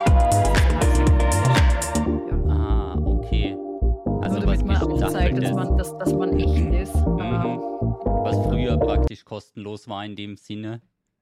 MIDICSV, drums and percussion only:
0, 0, Header, 1, 2, 480
1, 0, Start_track
1, 0, Key_signature, -3, "major"
1, 0, Tempo, 500000
1, 64, Time_signature, 4, 2, 24, 8
1, 8712, End_track
2, 0, Start_track
2, 0, Title_t, "Drums"
2, 64, Note_on_c, 9, 36, 118
2, 65, Note_on_c, 9, 42, 54
2, 160, Note_off_c, 9, 36, 0
2, 161, Note_off_c, 9, 42, 0
2, 192, Note_on_c, 9, 42, 27
2, 288, Note_off_c, 9, 42, 0
2, 304, Note_on_c, 9, 46, 102
2, 400, Note_off_c, 9, 46, 0
2, 431, Note_on_c, 9, 42, 54
2, 527, Note_off_c, 9, 42, 0
2, 540, Note_on_c, 9, 39, 122
2, 544, Note_on_c, 9, 36, 110
2, 545, Note_on_c, 9, 42, 57
2, 636, Note_off_c, 9, 39, 0
2, 640, Note_off_c, 9, 36, 0
2, 641, Note_off_c, 9, 42, 0
2, 672, Note_on_c, 9, 42, 28
2, 768, Note_off_c, 9, 42, 0
2, 783, Note_on_c, 9, 46, 101
2, 785, Note_on_c, 9, 36, 59
2, 879, Note_off_c, 9, 46, 0
2, 881, Note_off_c, 9, 36, 0
2, 913, Note_on_c, 9, 42, 56
2, 1009, Note_off_c, 9, 42, 0
2, 1025, Note_on_c, 9, 36, 115
2, 1025, Note_on_c, 9, 42, 53
2, 1121, Note_off_c, 9, 36, 0
2, 1121, Note_off_c, 9, 42, 0
2, 1152, Note_on_c, 9, 42, 26
2, 1248, Note_off_c, 9, 42, 0
2, 1264, Note_on_c, 9, 46, 98
2, 1360, Note_off_c, 9, 46, 0
2, 1392, Note_on_c, 9, 42, 56
2, 1488, Note_off_c, 9, 42, 0
2, 1500, Note_on_c, 9, 39, 121
2, 1505, Note_on_c, 9, 36, 115
2, 1506, Note_on_c, 9, 42, 56
2, 1596, Note_off_c, 9, 39, 0
2, 1601, Note_off_c, 9, 36, 0
2, 1602, Note_off_c, 9, 42, 0
2, 1633, Note_on_c, 9, 42, 27
2, 1729, Note_off_c, 9, 42, 0
2, 1745, Note_on_c, 9, 46, 102
2, 1841, Note_off_c, 9, 46, 0
2, 1874, Note_on_c, 9, 42, 57
2, 1970, Note_off_c, 9, 42, 0
2, 8712, End_track
0, 0, End_of_file